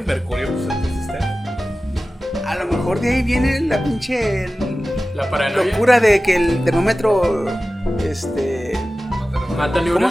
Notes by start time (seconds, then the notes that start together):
0.06 F2, brush sweep, snare
0.31 D#5, kick, ride
0.44 G2 D#3 F3 G3 C4, hi-hat pedal
0.70 G#5, snare
0.82 D#2, brush sweep, snare
1.09 F5
1.20 G#2 G5, snare, hi-hat pedal
1.44 F5, snare
1.57 G2 D#5, brush sweep, snare
1.70 D#2
1.83 C#2
1.95 F2, snare, hi-hat pedal
2.19 C5, muted upright bass stroke, snare
2.33 G2 D5, brush sweep, snare
2.57 muted upright bass stroke
2.71 G2 D3 F3 A3 B3 F5, snare, hi-hat pedal
2.96 snare
3.09 C2 G5, brush sweep, snare
3.33 D3 E3 G3 B3 A5, kick, ride
3.46 E2, hi-hat pedal
3.71 D3 E3 G3 B3 G5, snare
3.84 B1, brush sweep, snare
4.08 muted upright bass stroke
4.21 C2 E5, snare, hi-hat pedal
4.46 snare
4.58 E2 D3 G3 G#3 C4 D5, brush sweep, snare
4.84 C5, snare
4.96 F#2, snare, hi-hat pedal
5.21 E5, snare
5.33 G2 D5, brush sweep, snare
5.48 snare
5.60 snare
5.67 D#5
5.71 G#2 E5, snare, hi-hat pedal
5.97 snare
6.09 A2 G5, brush sweep, snare
6.25 G#5
6.35 A5
6.47 C3 E3 G3 B3 C4, snare, hi-hat pedal
6.72 G5, snare
6.85 B2 E5, brush sweep, snare
7.03 C5
7.10 D5
7.23 A2 E5, snare, hi-hat pedal
7.47 F5, snare
7.60 G2, brush sweep, snare
7.86 F3 A3 B3 E4
7.98 F2, snare, hi-hat pedal
8.22 A3 B3 D4 F4
8.35 E2, brush sweep, snare
8.73 D2 A5, snare, hi-hat pedal
8.98 snare
9.10 C2 B5, brush sweep, snare
9.36 C6, kick, ride
9.48 B1 G3 B3 D4 E4, hi-hat pedal
9.73 B5, snare
9.86 A1, brush sweep, snare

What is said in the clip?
mercurio pues, en tu sistema. A lo mejor de ahí viene la pinche el- La paranoia. locura de que el termómetro, este, Mata ¿cómo